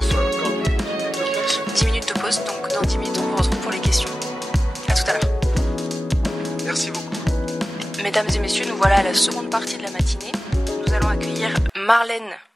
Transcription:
Already playing: E3 F#3 A3 C#4 E4 F#4 G#4 C#5
0.09 F#3 A3 C#4 E4 C#5, kick, closed hi-hat
0.14 G#4
0.32 closed hi-hat
0.43 F#3 A3 C#4 E4, closed hi-hat
0.47 G#4
0.63 E5, kick, closed hi-hat
0.79 D#5, snare, closed hi-hat
0.99 closed hi-hat
1.13 C#5, closed hi-hat
1.34 closed hi-hat
1.49 closed hi-hat
1.67 snare, closed hi-hat
1.81 kick, closed hi-hat
2.02 closed hi-hat
2.15 C#5 F#5, snare, closed hi-hat
2.36 B4 E5, closed hi-hat
2.49 closed hi-hat
2.70 G#4 C#5, closed hi-hat
2.80 D#3 F#3 A3 B3 C#4 D#4 F#4 B4, kick, closed hi-hat
2.85 A4
3.05 closed hi-hat
3.15 F#3 B3 C#4 D#4, closed hi-hat
3.20 A4
3.37 kick, closed hi-hat
3.52 snare, closed hi-hat
3.72 closed hi-hat
3.85 kick, closed hi-hat
4.07 closed hi-hat
4.22 closed hi-hat
4.42 closed hi-hat
4.54 kick, closed hi-hat
4.75 closed hi-hat
4.88 C#5 F#5, kick, closed hi-hat
5.08 A4 D#5, closed hi-hat
5.22 G#4 C#5, kick, closed hi-hat
5.42 F#4 B4, kick, closed hi-hat
5.54 E3 B3 C#4 D#4, kick, closed hi-hat
5.59 G#4
5.78 closed hi-hat
5.91 closed hi-hat
6.10 kick, closed hi-hat
6.22 E3 B3 C#4 D#4, snare, closed hi-hat
6.27 G#4
6.45 closed hi-hat
6.59 closed hi-hat
6.80 closed hi-hat
6.95 closed hi-hat
7.12 snare, closed hi-hat
7.24 E3 B3 C#4 D#4, kick
7.28 B4, closed hi-hat
7.48 closed hi-hat
7.61 snare, closed hi-hat
7.82 closed hi-hat
7.94 closed hi-hat
8.15 closed hi-hat
8.27 F#3 B3 D#4 E4, kick, closed hi-hat
8.32 G#4
8.50 closed hi-hat
8.63 closed hi-hat
8.83 kick, closed hi-hat
8.96 F#3 B3 D#4 E4, snare, closed hi-hat
9.01 G#4
9.17 closed hi-hat
9.31 closed hi-hat
9.52 closed hi-hat
9.67 closed hi-hat
9.87 closed hi-hat
9.99 kick, closed hi-hat
10.21 closed hi-hat
10.34 snare, closed hi-hat
10.52 C#4 F#4, kick, closed hi-hat
10.67 D#4 G#4, closed hi-hat
10.87 F#4 B4, kick, closed hi-hat
11.00 E3 B3 C#4 D#4, kick, closed hi-hat
11.05 G#4
11.23 closed hi-hat
11.36 closed hi-hat
11.56 kick, closed hi-hat

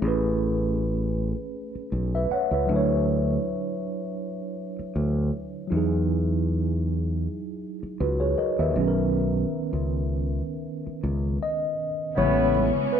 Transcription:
Already playing: A3
0.01 A1 C#4 G#4
0.08 B4
1.75 muted fingered electric bass stroke
1.92 B1
2.15 B4 E5
2.31 C#5 F#5, muted fingered electric bass stroke
2.51 C#2 B4 E5
2.66 D2 F#3 D4
2.72 E4 C#5
4.79 muted fingered electric bass stroke
4.96 D2
5.67 F#3 D#4
5.72 E2 E4
5.77 G#4
7.83 muted fingered electric bass stroke
8.00 C#2 F#4 B4
8.20 G#4 C#5
8.38 A#4 D#5, muted fingered electric bass stroke
8.59 D#2 B4 E5
8.71 D#3 B3
8.76 B1 C#4
8.81 G#4
8.87 A#4
9.73 C#2
10.87 muted fingered electric bass stroke
11.03 C#2
11.43 D#5
12.16 A1 C#3 E3 G#3 B3 C#4 E4 C#5, muted conga
12.54 muted conga, high conga
12.77 muted fingered electric bass stroke
12.93 B4

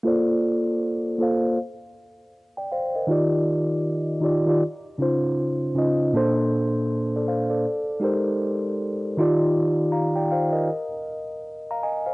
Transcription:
0.03 A#3 F4 A4 C5
0.08 D5
1.18 A#3 F4 A4 C5
1.23 F5
2.57 D5 G5
2.72 C5 F5
2.95 A#4 D#5
3.07 D#3 D#4 F4 G4
3.11 D5
4.21 D#3 D#4 F4 G4
4.25 D5
4.46 D#3 D#4 F4 G4
4.50 D5
4.98 C#3 C#4 D#4 F4
5.02 C5
5.74 C#3 C#4 D#4 F4
5.78 D#5
6.13 A#2 A#3 D4 A4
6.17 C5
7.16 A4 D5
7.28 C5 F5
7.50 A4 D5
8.00 G#3 D#4 G4 A#4
8.04 C5
9.17 D#3 D#4 F4 G4
9.21 D5
9.92 F5 A#5
10.16 D5 G5
10.32 C5 F5
10.52 A#4 D#5
11.71 F5 A#5
11.83 D#5 G#5
12.06 C5 F5

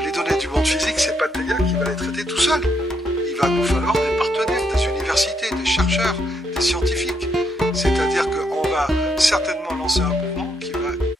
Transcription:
Already playing: G4
0.18 D#5, djembe slap
0.30 G4 C5, djembe slap
0.44 djembe tone
0.56 D#4 D#5, djembe slap, djembe bass
0.71 C5
0.83 djembe slap
0.97 C5 D5, djembe slap, djembe tone
1.08 D#5, djembe slap
1.34 C4, djembe slap
1.48 A5, djembe tone
1.59 F3, djembe bass
1.75 D5
1.86 djembe slap
2.00 C4, djembe tone
2.27 A4, djembe slap
2.38 F4, djembe slap
2.52 djembe tone
2.64 A4, djembe slap, djembe bass
2.79 F4
2.90 djembe slap
3.05 F4 G4, djembe slap, djembe tone
3.17 A4, djembe slap
3.42 F3 F4, djembe slap
3.57 D5, djembe tone
3.69 C4 G4, djembe bass
3.83 A5
3.95 A4 D5, djembe slap
4.09 G4, djembe tone
4.35 D#5, djembe slap
4.48 G4 C5, djembe slap
4.62 djembe tone
4.74 D#5, djembe slap, djembe bass
4.87 C5
5.00 djembe slap
5.14 C5 D5, djembe slap, djembe tone
5.25 D#5, djembe slap
5.51 C4, djembe slap
5.66 A5, djembe tone
5.77 F3, djembe slap, djembe bass
5.92 D5, djembe slap
6.04 G4, djembe slap
6.18 C4, djembe tone
6.44 A4
6.56 F4, djembe slap
6.70 djembe slap, djembe tone
6.82 A4, djembe bass
6.96 F4
7.09 djembe slap
7.22 F4 G4, djembe slap, djembe tone
7.34 F4 A4
7.49 djembe slap
7.59 F3 A4, djembe slap
7.74 D5, djembe tone
7.85 C4 G4, djembe bass
8.01 A5
8.26 G4, djembe tone
8.53 D#5, djembe slap
8.64 G4 C5, djembe slap
8.79 djembe tone
8.89 D#4 D#5, djembe slap, djembe bass
9.06 C5
9.18 djembe slap
9.31 C5 D5, djembe slap, djembe tone
9.43 D#5, djembe slap
9.70 C4, djembe slap
9.84 A5, djembe tone
9.96 F3, djembe bass
10.10 D5
10.23 G4
10.36 C4, djembe tone
10.62 A4, djembe slap
10.74 F4, djembe slap
10.89 djembe tone
11.00 A4, djembe slap, djembe bass

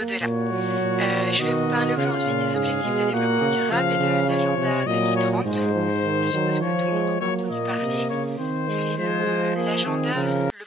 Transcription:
Already playing: A#3
0.21 A#2 A#3 F#4 C#5
0.51 F#3
0.81 A#2
1.11 F3
1.39 B2 D#3 F#4 D#5
1.97 C#3 F4 F5
2.05 F#5
2.11 F5
2.26 A#2
2.55 G#2 G#4 F5
2.83 B2 G#3
3.13 A#2 A#3 F#4 F#5
3.41 C#3
3.71 C#3 F3 F5
4.00 C#3
4.28 F3 C#5
4.58 C3
4.86 A#2 F#3 D#5
5.16 C#5
5.45 G#2 G#3 C5
5.75 F3
6.04 D#3
6.33 D#3 F#3
6.61 F3 C#5
6.91 G#3
7.21 F#3 A#3 C#5
7.50 A#2 D#5
7.81 C3
8.10 C#3 C#5
8.39 D#3 C4 C5
8.69 G#3
8.98 F3 G#3 C5
9.27 F3
9.56 A#3 G#4
9.86 D#3 C4
10.14 C#3 F3 A#4

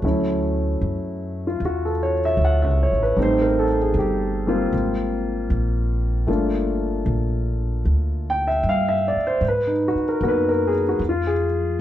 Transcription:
Already playing: F#4
0.02 D2 F#3 A3 C#4 E4
0.81 F#2
1.47 F4
1.60 E2
1.65 F#4
1.85 A4
2.03 C#5
2.25 E5
2.37 D2
2.45 F#5
2.62 C#2 E5
2.83 C#5
2.92 A1
3.03 B4
3.16 A1 G3 A3 C4 D#4
3.23 C5
3.42 A#4
3.59 A4
3.82 G#4
3.94 G1
3.99 G4
4.47 G3 A#3 C4 F4
4.72 G#1
5.50 A#1
6.27 G1 A3 A#3 D4 F4
7.06 A#1
7.85 D2
8.30 G5
8.47 E5
8.63 G2
8.69 F5
8.89 E5
9.08 D5
9.16 muted upright bass stroke
9.27 C5
9.41 G#2
9.48 B4
9.67 D#4
9.88 F#4
9.95 muted upright bass stroke
10.09 A#4
10.21 F#2 A#3 B3 D#4 F#4
10.28 B4
10.49 A#4
10.67 G#4
10.89 F#4
10.99 F2
11.09 F4
11.27 G#4

